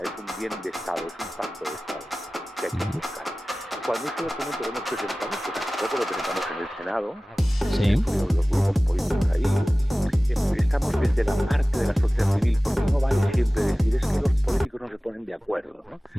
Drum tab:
CC |--------------------------------|--------------------------------|--------------------------------|--------------------------------|
RD |--------------------------------|--------------------------------|--------------------------------|--------------------------------|
HH |x-x-o-x-x-x-o-x-x-x-o-x-x-x-o-x-|x-x-o-x-x-x-o-x-x-x-o-x-x-x-o-x-|x-x-o-x-x-x-o-x-x-x-o-x-x-x-o-x-|x-x-o-x-x-x-o-x-----------------|
CP |x---x---x---x---x---x---x---x---|x---x---x---x---x---x---x---x---|x-x-x-x-x-x-x-x-x-x-x-x-x-x-x-x-|xxxxxxxxxxxxxxxx----------------|
SD |--------------------------------|--------------------------------|--------------------------------|--------------------------------|
BD |o-------o-------o-------o-------|o-------o-------o-------o-------|o-------o-------o-------o-------|o-------o-----------------------|

CC |x-------------------------------|--------------------------------|--------------------------------|--------------------------------|
RD |x-------x-------x-------x-------|x-------x-------x-------x-------|x-------x-------x-------x-------|x-------x-------x-------x-------|
HH |x-x-o-x-x-x-o-x-x-x-o-x-x-x-o-x-|x-x-o-x-x-x-o-x-x-x-o-x-x-x-o-x-|x-x-o-x-x-x-o-x-x-x-o-x-x-x-o---|x-x-o-x-x-x-o-x-x-x-o-x-x-x-o-x-|
CP |--------------------------------|--------------------------------|--------------------------------|--------------------------------|
SD |----r-r-----------------------r-|----r-r-----------------------r-|----r-r-----------------------r-|----r-r-----------------------r-|
BD |o-------o-------o-------o-------|o-------o-------o-------o-------|o-------o-------o-------o-------|o-------o-------o-------o-------|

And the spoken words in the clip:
Es un bien de Estado, es un pacto de Estado que hay que buscar. Cuando ese documento lo hemos presentado, pues hace poco lo presentamos en el Senado, estuvieron los grupos políticos ahí, em, estamos desde la parte de la sociedad civil, porque no vale siempre decir es que los políticos no se ponen de acuerdo, ¿no?